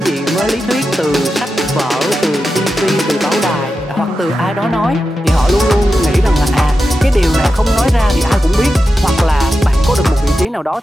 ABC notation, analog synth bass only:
X:1
M:4/4
L:1/16
Q:1/4=138
K:Bdor
V:1 name="Analog synth bass" clef=bass
z16 | z16 | z16 | z B,,, B,,, B,,, z B,,, B,,, B,,, z B,,, B,,, B,,, z F,,, B,,, C,, |
z B,,, B,,, B,,, z B,,, B,,, B,,, z B,,, B,,, B,,, z F,,, B,,, C,, | z C,, C,, C,, z C,, C,, C,, z C,, C,, C,, z G,,, C,, D,, |]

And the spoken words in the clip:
diện với lý thuyết từ sách vở từ tivi từ báo đài hoặc từ ai đó nói thì họ luôn luôn nghĩ rằng là à cái điều này không nói ra thì ai cũng biết, hoặc là bạn có được một vị trí nào đó